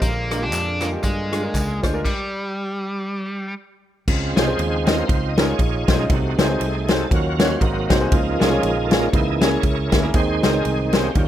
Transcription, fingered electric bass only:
0.02 A#1
0.53 F2
1.04 G2
1.54 C#2
1.84 D2
4.08 C#2
4.37 C2
4.58 D#2
5.09 C#2
5.59 A#1
5.88 B1
6.10 C2
6.39 C#2
6.60 C2
7.11 D#2
7.61 G#1
7.90 C2
8.12 C#2
8.41 C2
8.63 A#1
9.13 C#2
9.64 C#2
9.92 D2
10.14 D#2
10.44 C#2
10.65 C2
11.16 D#2

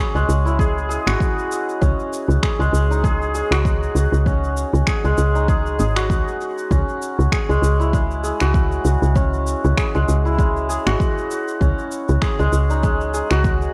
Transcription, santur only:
Already playing: G#3 C#4 E4 F#4 G#4
0.15 G#3
0.45 E4
0.59 G#4
0.89 G#4
1.07 F#4
1.81 C#4
2.42 G#4
2.60 G#3
2.90 D#4
3.04 G#4
3.35 G#4
3.52 F#4
4.26 C#4
4.88 G#4
5.05 G#3
5.35 D#4
5.48 G#4
5.79 G#4
5.96 F#4
6.71 C#4
7.32 G#4
7.50 G#3
7.80 E4
7.94 G#3
8.24 G#4
8.41 F#4
9.16 C#4
9.77 G#4
9.94 G#3
10.25 E4
10.39 G#3
10.69 G#4
10.86 F#4
11.61 C#4
12.22 G#4
12.39 G#3
12.70 D#4
12.83 G#3
13.14 G#4
13.31 F#4

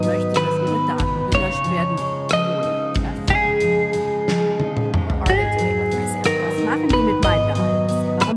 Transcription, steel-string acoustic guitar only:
Already playing: G#2 D#3 F#3 D#4
0.03 B3
0.35 D#3
0.68 D#4
1.00 B3
1.32 C#3 D#4
1.64 F3
1.97 G#3
2.30 F3
2.63 D#4
2.97 G#3
3.29 C#3 D#4
3.62 F3
3.95 G#3
4.28 F3
4.61 D#4
4.95 G#3
5.27 G#2 D#4
5.59 F#3
5.92 B3
6.25 D#3
6.58 D#4
6.90 B3
7.23 G#2 D#4
7.56 F#3
7.89 B3
8.21 D#3

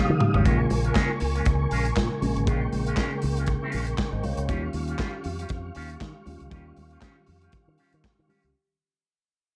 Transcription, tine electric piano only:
Already playing: C#3 F3 G3 A#3 D#4
0.45 C#3 G#3 A#3 F4
2.21 C#3 G#3 A#3 C#4
2.46 C#3 G#3 A#3 G#4
4.13 C5 D#5
4.24 C#5 F5
4.37 A#4 C#5
4.48 D#3 G3 C#4 F4
6.26 D#3 G3 C#4 F4
6.50 D#3 G3 C#4 F4
8.28 D#3 G3 C#4 G4

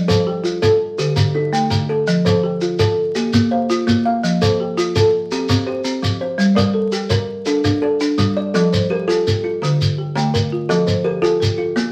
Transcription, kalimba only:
Already playing: D5
0.08 F3 A4
0.62 A4
0.99 G4
1.16 D3
1.35 D#4
1.70 D3
1.89 A4
2.26 F3 A4
2.79 A4
3.16 G4
3.33 A#3
3.51 C5
3.87 A#3
4.05 F5
4.42 F3 A4
4.96 A4
5.32 G4
5.49 C4
5.67 G4
6.02 F3
6.21 C5
6.56 G3 A#4
7.10 A#4
7.46 A4
7.64 D4
7.82 A4
8.18 G3
8.37 D5
8.54 F3 A4
8.90 G4
9.08 A4
9.44 F4
9.62 D3
10.15 D3
10.34 A#4
10.69 F3 A4
11.04 G4
11.22 A4
11.58 F4
11.76 A#3

